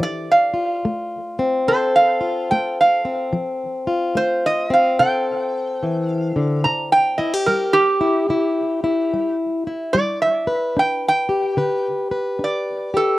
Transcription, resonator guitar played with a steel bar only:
0, 0, Header, 1, 2, 480
1, 0, Start_track
1, 0, Tempo, 825309
1, 20, Time_signature, 4, 2, 24, 8
1, 7665, End_track
2, 0, Start_track
2, 0, Title_t, "Resonator guitar played with a steel bar"
2, 0, Program_c, 0, 25
2, 17, Note_on_c, 0, 74, 104
2, 174, Note_off_c, 0, 74, 0
2, 183, Note_on_c, 0, 77, 96
2, 438, Note_off_c, 0, 77, 0
2, 978, Note_on_c, 0, 72, 95
2, 1136, Note_off_c, 0, 72, 0
2, 1138, Note_on_c, 0, 77, 89
2, 1452, Note_off_c, 0, 77, 0
2, 1458, Note_on_c, 0, 79, 85
2, 1617, Note_off_c, 0, 79, 0
2, 1632, Note_on_c, 0, 77, 87
2, 1884, Note_off_c, 0, 77, 0
2, 2425, Note_on_c, 0, 72, 97
2, 2581, Note_off_c, 0, 72, 0
2, 2594, Note_on_c, 0, 75, 104
2, 2746, Note_off_c, 0, 75, 0
2, 2754, Note_on_c, 0, 77, 88
2, 2901, Note_off_c, 0, 77, 0
2, 2903, Note_on_c, 0, 79, 103
2, 3543, Note_off_c, 0, 79, 0
2, 3543, Note_on_c, 0, 77, 103
2, 3842, Note_off_c, 0, 77, 0
2, 3862, Note_on_c, 0, 82, 93
2, 4020, Note_off_c, 0, 82, 0
2, 4026, Note_on_c, 0, 79, 106
2, 4175, Note_on_c, 0, 75, 81
2, 4182, Note_off_c, 0, 79, 0
2, 4336, Note_off_c, 0, 75, 0
2, 4341, Note_on_c, 0, 70, 92
2, 4497, Note_on_c, 0, 67, 120
2, 4499, Note_off_c, 0, 70, 0
2, 5438, Note_off_c, 0, 67, 0
2, 5775, Note_on_c, 0, 74, 115
2, 5936, Note_off_c, 0, 74, 0
2, 5942, Note_on_c, 0, 76, 98
2, 6254, Note_off_c, 0, 76, 0
2, 6277, Note_on_c, 0, 79, 93
2, 6426, Note_off_c, 0, 79, 0
2, 6447, Note_on_c, 0, 79, 116
2, 6901, Note_off_c, 0, 79, 0
2, 7235, Note_on_c, 0, 74, 82
2, 7539, Note_off_c, 0, 74, 0
2, 7541, Note_on_c, 0, 69, 98
2, 7665, Note_off_c, 0, 69, 0
2, 7665, End_track
0, 0, End_of_file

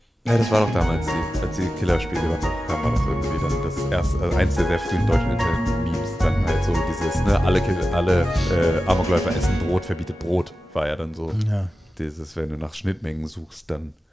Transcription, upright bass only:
0, 0, Header, 1, 2, 480
1, 0, Start_track
1, 0, Key_signature, 6, "major"
1, 0, Tempo, 538600
1, 719, Time_signature, 4, 2, 24, 8
1, 10642, End_track
2, 0, Start_track
2, 0, Title_t, "Upright bass"
2, 0, Program_c, 0, 32
2, 719, Note_on_c, 0, 39, 93
2, 996, Note_off_c, 0, 39, 0
2, 1080, Note_on_c, 0, 51, 86
2, 1351, Note_off_c, 0, 51, 0
2, 1435, Note_on_c, 0, 39, 86
2, 1801, Note_off_c, 0, 39, 0
2, 1916, Note_on_c, 0, 39, 99
2, 2100, Note_off_c, 0, 39, 0
2, 2522, Note_on_c, 0, 34, 102
2, 2611, Note_off_c, 0, 34, 0
2, 2639, Note_on_c, 0, 37, 94
2, 2917, Note_off_c, 0, 37, 0
2, 3003, Note_on_c, 0, 49, 85
2, 3274, Note_off_c, 0, 49, 0
2, 3357, Note_on_c, 0, 37, 94
2, 3724, Note_off_c, 0, 37, 0
2, 3837, Note_on_c, 0, 37, 97
2, 4021, Note_off_c, 0, 37, 0
2, 4439, Note_on_c, 0, 32, 100
2, 4530, Note_off_c, 0, 32, 0
2, 4565, Note_on_c, 0, 34, 104
2, 4842, Note_off_c, 0, 34, 0
2, 4924, Note_on_c, 0, 46, 94
2, 5196, Note_off_c, 0, 46, 0
2, 5280, Note_on_c, 0, 32, 79
2, 5464, Note_off_c, 0, 32, 0
2, 5530, Note_on_c, 0, 30, 104
2, 5710, Note_off_c, 0, 30, 0
2, 5767, Note_on_c, 0, 30, 89
2, 5948, Note_off_c, 0, 30, 0
2, 6368, Note_on_c, 0, 28, 104
2, 6457, Note_off_c, 0, 28, 0
2, 6487, Note_on_c, 0, 29, 91
2, 6764, Note_off_c, 0, 29, 0
2, 6852, Note_on_c, 0, 41, 84
2, 7121, Note_off_c, 0, 41, 0
2, 7206, Note_on_c, 0, 29, 91
2, 7388, Note_off_c, 0, 29, 0
2, 7448, Note_on_c, 0, 30, 102
2, 7629, Note_off_c, 0, 30, 0
2, 7678, Note_on_c, 0, 30, 92
2, 7863, Note_off_c, 0, 30, 0
2, 8287, Note_on_c, 0, 37, 95
2, 8375, Note_off_c, 0, 37, 0
2, 8403, Note_on_c, 0, 30, 92
2, 8626, Note_off_c, 0, 30, 0
2, 10642, End_track
0, 0, End_of_file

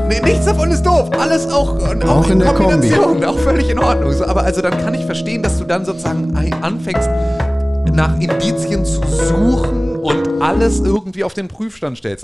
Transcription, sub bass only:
0, 0, Header, 1, 2, 480
1, 0, Start_track
1, 0, Tempo, 895522
1, 127, Time_signature, 4, 2, 24, 8
1, 5877, End_track
2, 0, Start_track
2, 0, Title_t, "Sub bass"
2, 0, Program_c, 0, 38
2, 0, Note_on_c, 0, 35, 96
2, 87, Note_off_c, 0, 35, 0
2, 125, Note_on_c, 0, 37, 104
2, 527, Note_off_c, 0, 37, 0
2, 843, Note_on_c, 0, 32, 93
2, 1447, Note_off_c, 0, 32, 0
2, 1804, Note_on_c, 0, 37, 98
2, 2006, Note_off_c, 0, 37, 0
2, 2045, Note_on_c, 0, 37, 89
2, 2246, Note_off_c, 0, 37, 0
2, 2286, Note_on_c, 0, 35, 94
2, 2406, Note_off_c, 0, 35, 0
2, 2916, Note_on_c, 0, 37, 89
2, 2995, Note_off_c, 0, 37, 0
2, 3391, Note_on_c, 0, 37, 91
2, 3471, Note_off_c, 0, 37, 0
2, 3727, Note_on_c, 0, 35, 86
2, 3927, Note_off_c, 0, 35, 0
2, 3967, Note_on_c, 0, 37, 102
2, 4368, Note_off_c, 0, 37, 0
2, 4688, Note_on_c, 0, 32, 96
2, 5290, Note_off_c, 0, 32, 0
2, 5648, Note_on_c, 0, 35, 96
2, 5848, Note_off_c, 0, 35, 0
2, 5877, End_track
0, 0, End_of_file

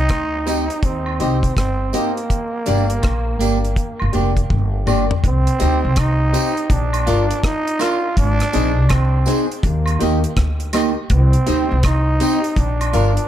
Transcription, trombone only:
0, 0, Header, 1, 2, 480
1, 0, Start_track
1, 0, Key_signature, -3, "minor"
1, 0, Tempo, 733496
1, 1502, Time_signature, 4, 2, 24, 8
1, 8687, End_track
2, 0, Start_track
2, 0, Title_t, "Trombone"
2, 0, Program_c, 0, 57
2, 0, Note_on_c, 0, 63, 121
2, 552, Note_on_c, 0, 60, 89
2, 562, Note_off_c, 0, 63, 0
2, 1027, Note_off_c, 0, 60, 0
2, 1033, Note_on_c, 0, 60, 92
2, 1276, Note_on_c, 0, 58, 88
2, 1286, Note_off_c, 0, 60, 0
2, 3192, Note_off_c, 0, 58, 0
2, 3445, Note_on_c, 0, 60, 103
2, 3920, Note_on_c, 0, 63, 106
2, 3930, Note_off_c, 0, 60, 0
2, 4398, Note_on_c, 0, 62, 100
2, 4407, Note_off_c, 0, 63, 0
2, 4878, Note_on_c, 0, 63, 108
2, 4887, Note_off_c, 0, 62, 0
2, 5114, Note_on_c, 0, 65, 107
2, 5124, Note_off_c, 0, 63, 0
2, 5350, Note_off_c, 0, 65, 0
2, 5356, Note_on_c, 0, 62, 123
2, 5843, Note_on_c, 0, 60, 97
2, 5853, Note_off_c, 0, 62, 0
2, 6154, Note_off_c, 0, 60, 0
2, 6312, Note_on_c, 0, 58, 74
2, 6762, Note_off_c, 0, 58, 0
2, 7274, Note_on_c, 0, 60, 96
2, 7758, Note_on_c, 0, 63, 106
2, 7768, Note_off_c, 0, 60, 0
2, 8238, Note_on_c, 0, 62, 94
2, 8247, Note_off_c, 0, 63, 0
2, 8687, Note_off_c, 0, 62, 0
2, 8687, End_track
0, 0, End_of_file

